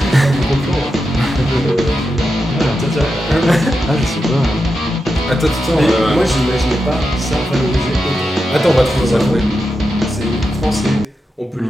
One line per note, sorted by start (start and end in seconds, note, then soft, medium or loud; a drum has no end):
0.01 0.11 F#1 loud
0.01 0.10 F#2 medium
0.01 0.10 C#3 loud
0.01 kick loud
0.11 0.31 F#1 medium
0.11 0.28 F#2 medium
0.11 0.28 C#3 medium
0.11 snare loud
0.11 open hi-hat medium
0.32 0.42 F#1 medium
0.32 0.41 F#2 medium
0.32 0.42 C#3 medium
0.32 open hi-hat medium
0.42 0.52 A1 medium
0.42 0.52 A2 medium
0.42 0.52 E3 loud
0.42 kick loud
0.52 0.62 F#1 medium
0.52 0.63 F#2 medium
0.52 0.64 C#3 medium
0.52 kick medium
0.52 open hi-hat medium
0.63 0.73 F#1 medium
0.63 0.74 F#2 medium
0.63 0.75 C#3 medium
0.73 0.83 G1 loud
0.73 0.84 G2 medium
0.73 0.84 D3 loud
0.73 kick loud
0.73 snare soft
0.73 open hi-hat medium
0.84 muted picked electric bass stroke soft
0.84 muted distorted electric guitar stroke medium
0.93 1.04 F#1 medium
0.93 1.04 F#2 medium
0.93 1.04 C#3 medium
0.93 snare loud
0.93 open hi-hat medium
1.04 1.14 F#1 medium
1.04 1.15 F#2 medium
1.04 1.16 C#3 medium
1.15 1.24 A1 loud
1.15 1.25 A2 medium
1.15 1.25 E3 loud
1.15 kick loud
1.15 open hi-hat medium
1.25 1.35 F#1 medium
1.25 1.35 F#2 medium
1.25 1.35 C#3 medium
1.25 snare soft
1.36 1.45 F#1 medium
1.36 1.46 F#2 medium
1.36 1.46 C#3 medium
1.36 kick medium
1.36 open hi-hat medium
1.45 1.55 C2 medium
1.45 1.56 C3 medium
1.45 1.57 G3 loud
1.56 1.66 F#1 medium
1.56 1.67 F#2 medium
1.56 1.67 C#3 medium
1.56 open hi-hat medium
1.67 muted picked electric bass stroke soft
1.67 muted distorted electric guitar stroke medium
1.77 1.87 F#1 medium
1.77 1.88 F#2 medium
1.77 1.88 C#3 medium
1.77 snare loud
1.77 open hi-hat medium
1.87 1.97 C#2 loud
1.87 1.98 C#3 medium
1.87 1.98 G#3 loud
1.87 kick loud
1.98 2.17 F#1 medium
1.98 2.15 F#2 medium
1.98 2.15 C#3 medium
1.98 open hi-hat medium
2.18 2.38 A1 loud
2.18 2.39 A2 medium
2.18 2.39 E3 loud
2.18 2.39 A3 loud
2.18 kick loud
2.18 crash loud
2.39 2.49 A1 medium
2.39 2.50 A2 medium
2.39 2.50 E3 medium
2.39 snare soft
2.39 open hi-hat medium
2.50 2.59 A1 medium
2.50 2.60 A2 medium
2.50 2.61 E3 medium
2.60 2.70 B1 medium
2.60 2.70 B2 medium
2.60 2.70 F#3 loud
2.60 snare loud
2.60 open hi-hat medium
2.70 2.80 A1 medium
2.70 2.81 A2 medium
2.70 2.81 E3 medium
2.79 2.90 A1 medium
2.79 2.91 A2 medium
2.79 2.91 E3 medium
2.79 open hi-hat medium
2.91 3.01 A1 medium
2.91 3.01 A2 medium
2.91 3.02 E3 medium
3.01 3.30 A1 medium
3.01 3.30 A2 medium
3.01 3.32 E3 medium
3.01 3.32 A3 loud
3.01 kick loud
3.01 open hi-hat medium
3.21 open hi-hat medium
3.31 3.41 A1 medium
3.31 3.41 A2 medium
3.31 3.42 E3 loud
3.31 kick loud
3.42 3.61 A1 medium
3.42 3.59 A2 medium
3.42 3.59 E3 medium
3.42 snare loud
3.42 open hi-hat medium
3.62 3.72 A1 medium
3.62 3.72 A2 medium
3.62 3.72 E3 medium
3.62 open hi-hat medium
3.72 3.82 B1 medium
3.72 3.83 B2 medium
3.72 3.83 F#3 loud
3.72 kick loud
3.81 3.92 A1 medium
3.81 3.92 A2 medium
3.81 3.91 E3 medium
3.81 kick loud
3.81 open hi-hat medium
3.93 4.02 A1 medium
3.93 4.03 A2 medium
3.93 4.04 E3 medium
4.03 4.13 A1 loud
4.03 4.13 A2 medium
4.03 4.14 E3 loud
4.03 kick loud
4.03 open hi-hat medium
4.14 muted distorted electric guitar stroke medium
4.14 muted picked electric bass stroke soft
4.23 4.34 A1 medium
4.23 4.32 A2 medium
4.23 4.32 E3 medium
4.23 snare loud
4.23 open hi-hat medium
4.33 4.44 A1 medium
4.33 4.43 A2 medium
4.33 4.44 E3 medium
4.43 4.54 B1 loud
4.43 4.54 B2 loud
4.43 4.54 F#3 loud
4.43 kick loud
4.43 open hi-hat medium
4.54 4.64 A1 medium
4.54 4.63 A2 medium
4.54 4.64 E3 medium
4.54 snare soft
4.64 4.75 A1 medium
4.64 4.76 A2 medium
4.64 4.74 E3 medium
4.64 kick medium
4.64 open hi-hat medium
4.74 4.85 D#2 medium
4.74 4.85 D#3 medium
4.74 4.85 A#3 loud
4.85 4.96 A1 medium
4.85 4.94 A2 medium
4.85 4.97 E3 medium
4.85 open hi-hat medium
4.95 muted distorted electric guitar stroke medium
4.95 muted picked electric bass stroke soft
5.05 5.16 A1 medium
5.05 5.17 A2 medium
5.05 5.14 E3 medium
5.05 snare loud
5.05 open hi-hat medium
5.16 5.26 E2 loud
5.16 5.24 E3 medium
5.16 5.27 B3 loud
5.16 kick loud
5.25 5.46 A1 medium
5.25 5.43 A2 medium
5.25 5.43 E3 medium
5.25 open hi-hat medium
5.46 5.67 B1 medium
5.46 5.66 B2 medium
5.46 5.67 F#3 loud
5.46 5.68 B3 loud
5.46 kick loud
5.46 open hi-hat medium
5.67 5.77 B1 medium
5.67 5.76 B2 medium
5.67 5.76 F#3 medium
5.67 open hi-hat medium
5.77 5.88 B1 medium
5.77 5.89 B2 medium
5.77 5.87 F#3 medium
5.87 5.98 C#2 loud
5.87 5.98 C#3 loud
5.87 5.98 G#3 loud
5.87 snare loud
5.87 open hi-hat medium
5.99 6.09 B1 medium
5.99 6.08 B2 medium
5.99 6.08 F#3 medium
6.09 6.20 B1 medium
6.09 6.19 B2 medium
6.09 6.19 F#3 medium
6.09 open hi-hat medium
6.20 6.29 B1 medium
6.20 6.27 B2 medium
6.20 6.29 F#3 medium
6.29 6.59 B1 medium
6.29 6.60 B2 medium
6.29 6.61 F#3 loud
6.29 6.61 B3 loud
6.29 kick loud
6.29 open hi-hat medium
6.51 open hi-hat medium
6.61 6.71 B1 medium
6.61 6.71 B2 loud
6.61 6.71 F#3 loud
6.61 kick loud
6.70 6.91 B1 medium
6.70 6.89 B2 medium
6.70 6.89 F#3 medium
6.70 snare loud
6.70 open hi-hat medium
6.92 7.01 B1 medium
6.92 7.03 B2 medium
6.92 7.02 F#3 medium
6.92 open hi-hat medium
7.02 7.12 C#2 medium
7.02 7.12 C#3 medium
7.02 7.13 G#3 medium
7.02 kick medium
7.12 7.22 B1 medium
7.12 7.23 B2 medium
7.12 7.23 F#3 medium
7.12 kick medium
7.12 open hi-hat medium
7.24 7.33 B1 medium
7.24 7.32 B2 medium
7.24 7.33 F#3 medium
7.33 7.43 B1 loud
7.33 7.43 B2 medium
7.33 7.44 F#3 loud
7.33 kick loud
7.33 open hi-hat medium
7.45 muted picked electric bass stroke soft
7.45 muted distorted electric guitar stroke medium
7.53 7.64 B1 medium
7.53 7.66 B2 medium
7.53 7.66 F#3 medium
7.53 snare loud
7.53 open hi-hat medium
7.62 7.73 B1 medium
7.62 7.74 B2 medium
7.62 7.73 F#3 medium
7.67 7.76 B2 medium
7.67 7.76 F#3 medium
7.74 7.84 C#2 loud
7.74 7.85 C#3 medium
7.74 7.86 G#3 loud
7.74 kick loud
7.74 open hi-hat medium
7.84 7.94 B1 medium
7.84 7.95 B2 medium
7.84 7.96 F#3 medium
7.88 7.97 B2 medium
7.93 8.14 F#2 medium
7.93 8.12 F#3 loud
7.93 8.14 F#4 loud
7.93 kick loud
7.93 open hi-hat medium
7.98 8.17 F#3 medium
7.98 8.17 C#4 loud
7.98 8.18 F#4 loud
8.14 8.54 F#2 medium
8.14 8.56 F#3 medium
8.14 8.56 C#4 medium
8.14 8.56 F#4 medium
8.14 open hi-hat medium
8.19 8.58 F#3 medium
8.19 8.59 C#4 loud
8.19 8.59 F#4 loud
8.36 snare loud
8.36 open hi-hat medium
8.56 8.65 A2 medium
8.56 8.68 A3 medium
8.56 8.69 E4 loud
8.56 snare medium
8.66 8.76 F#2 loud
8.66 snare medium
8.70 8.79 F#3 medium
8.70 8.79 C#4 medium
8.78 9.17 C#1 medium
8.78 8.98 C#2 medium
8.78 8.99 G#2 loud
8.78 8.99 C#3 loud
8.78 kick loud
8.78 open hi-hat medium
8.98 9.08 C#2 medium
8.98 9.08 G#2 medium
8.98 kick medium
9.10 9.19 C#2 medium
9.10 9.19 G#2 medium
9.18 9.58 C#1 medium
9.18 9.38 C#2 medium
9.18 9.38 G#2 medium
9.18 snare loud
9.18 open hi-hat medium
9.39 9.49 C#2 medium
9.39 9.49 G#2 medium
9.39 kick medium
9.50 9.59 C#2 medium
9.50 9.59 G#2 medium
9.50 snare soft
9.60 9.80 C#1 medium
9.60 9.79 C#2 medium
9.60 9.79 G#2 medium
9.60 open hi-hat medium
9.80 10.00 C#1 medium
9.80 9.89 C#2 medium
9.80 9.89 G#2 medium
9.80 kick medium
9.91 10.01 C#2 medium
9.91 10.01 G#2 medium
10.01 10.21 C#1 medium
10.01 10.21 C#2 medium
10.01 10.21 G#2 medium
10.01 snare loud
10.01 open hi-hat medium
10.22 10.42 C#1 medium
10.22 10.32 C#2 medium
10.22 10.32 G#2 medium
10.33 10.41 C#2 medium
10.33 10.41 G#2 medium
10.42 10.63 C#1 medium
10.42 10.61 C#2 medium
10.42 10.61 G#2 medium
10.42 kick loud
10.42 open hi-hat medium
10.63 10.83 C#1 loud
10.63 10.73 C#2 medium
10.63 10.72 G#2 medium
10.63 kick medium
10.74 10.83 C#2 medium
10.74 10.83 G#2 medium
10.84 11.05 F#1 medium
10.84 11.03 C#2 medium
10.84 11.03 G#2 medium
10.84 snare loud
10.84 open hi-hat medium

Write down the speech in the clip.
Vos concurrents. hein, De chez hein. Ah, tiens, tiens. Ah, je sais pas alors. Attends, attends. Mais euh, moi, j'imaginais pas ça valoriser autant. Attends, on va trouver, on va trouver. C'est français, on peut Mhm.